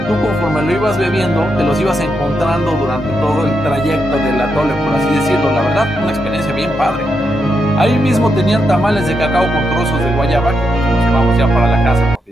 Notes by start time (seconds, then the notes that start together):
Already playing: C3 D#3 G#3 D#4 F4 C5
0.05 G#1 G#2 C3 F3 D#4 F4 C5 F5
0.24 C4 D#4 D#5
0.44 D#3 C4 D#4 F4 A#4 F5
0.62 C4 D#4 D#5
0.81 D#4 F4 G#4 D#5 F5
0.99 C4 D#4 D#5 G5
1.19 D#4 F4 C#5 D#5 F5
1.38 C4 D#4 D#5
1.56 G#2 D#3 D#4 F4 C5 D#5 F5
1.73 C4 D#4 D#5
1.93 D#3 C4 D#4 F4 A#4 F5
2.11 C4 D#4 D#5
2.29 D#4 F4 C5 D#5 F5
2.48 C4 D#4 D#5
2.67 C4 D#4 F4 C5 F5
2.87 C4 D#4 D#5
3.03 G#1 G#2 C#3 C#4 D#4 C#5 E5
3.07 E4
3.23 C#4 D#4 D#5
3.41 E3 C#4 D#4 E4 E5
3.60 C#4 D#4 D#5
3.79 D#4 E4 G#4 E5
3.96 C#4 D#4 D#5
4.14 C#4 D#4 E4 C#5 E5 G#5
4.34 C#4 D#4 D#5
4.49 G#2 D#3 D#4 E4 A#4 D#5 E5 G5
4.68 C#4 D#4 D#5
4.85 C#3 C#4 D#4 E4 E5
5.03 C#4 D#4 D#5
5.22 D#4 E4 D#5 E5
5.41 C#4 D#4 D#5
5.58 C#4 D#4 E4 C#5 E5 G#5
5.62 E5
5.78 C#4 D#4 D#5 G5
5.95 G#1 G#2 C#3 C#4 D#4 E4 C#5 E5
6.13 C#4 D#4 D#5
6.30 C#4 D#4 E4 C5
6.34 E5
6.49 C#4 D#4 D#5
6.67 D#4 E4 D#5 E5
6.86 C#4 D#4 C5 D#5
7.04 C#4 D#4 E4 C#5 E5
7.24 C#4 D#4 D#5
7.40 G#2 D#3 D#4 E4 G#4 C#5 D#5 E5
7.59 C#4 D#4 D#5
7.79 C#4 D#4 E4 C5 E5
7.97 C#4 D#4 D#5
8.15 D#4 E4 D#5 E5
8.34 C#4 D#4 D#5
8.51 C#4 D#4 E4 E5
8.71 C#4 D#4 D#5
8.87 A#1 A#2 F3 C#4 F4 A#4 D#5 G5
8.91 A#3
9.07 C#4 A#4 C#5
9.25 F3 A#3 C#4 F4 A#4 C#5
9.44 C#4 A#4 C#5
9.62 A#3 F4 A#4 C#5
9.82 C#4 A#4 C#5
9.99 A#3 C#4 F4 A#4 C5 F5 G#5
10.19 C#4 A#4 C#5
10.35 A#2 F3 A#3 F4 A#4 C#5 F5
10.54 C#4 A#4 C#5
10.73 F3 A#3 C#4 F4 A#4 D#5
10.92 C#4 A#4 C#5
11.10 A#3 F4 A#4 C#5
11.30 C#4 A#4 C#5
11.48 A#3 C#4 F4 A#4 C5 F5 G#5
11.67 C#4 A#4 C#5
11.84 A#2 F#3 D#4 F#4 A#4 C#5 F#5
12.03 C#4 D#4 D#5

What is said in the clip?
tú conforme lo ibas bebiendo, te los ibas encontrando durante todo el trayecto del atole, por así decirlo. La verdad, una experiencia bien padre. Ahí mismo tenían tamales de cacao con trozos de guayaba, que pues, nos llevamos ya para la casa, porque